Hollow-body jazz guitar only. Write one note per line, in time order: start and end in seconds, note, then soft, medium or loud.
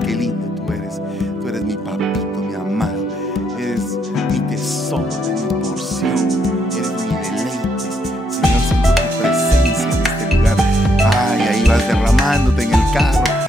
0.00 1.97 E3 medium
0.00 1.98 B3 medium
0.00 1.98 D4 medium
0.00 1.99 G4 medium
0.00 1.99 F#5 medium
1.99 4.12 G3 medium
1.99 4.12 D4 medium
1.99 4.12 A4 medium
1.99 4.13 B4 medium
1.99 4.13 F#5 medium
4.14 5.99 D3 medium
4.14 6.00 A3 medium
4.14 6.00 C4 medium
4.14 6.01 E4 medium
4.14 6.01 B4 medium
4.14 6.01 F#5 medium
6.02 8.40 F#3 medium
6.02 8.41 C4 medium
6.02 8.41 E4 medium
6.02 8.42 A4 medium
6.02 8.42 F#5 medium
8.42 9.21 E3 medium
8.42 9.21 B3 medium
8.42 9.21 D4 medium
8.42 9.22 G4 medium
8.42 9.22 G5 medium
9.23 9.75 E3 medium
9.23 9.75 B3 medium
9.23 9.75 D4 medium
9.23 9.76 G4 medium
9.23 9.76 F#5 medium
9.76 10.55 E3 medium
9.76 10.55 B3 medium
9.76 10.55 D4 medium
9.76 10.56 G4 medium
9.76 10.56 F#5 medium
10.57 11.35 G3 medium
10.57 11.36 D4 medium
10.57 11.36 A4 medium
10.57 11.37 B4 medium
10.57 11.37 G5 medium
11.38 11.89 G3 medium
11.38 11.90 D4 medium
11.38 11.90 A4 medium
11.38 11.90 B4 medium
11.38 11.90 G5 loud
11.90 12.69 G3 medium
11.90 12.69 D4 medium
11.90 12.70 A4 medium
11.90 12.70 B4 medium
11.90 12.71 G5 medium
12.71 13.46 D3 medium
12.71 13.46 D4 medium
12.71 13.46 E4 medium
12.71 13.46 B4 medium
12.71 13.46 F#5 medium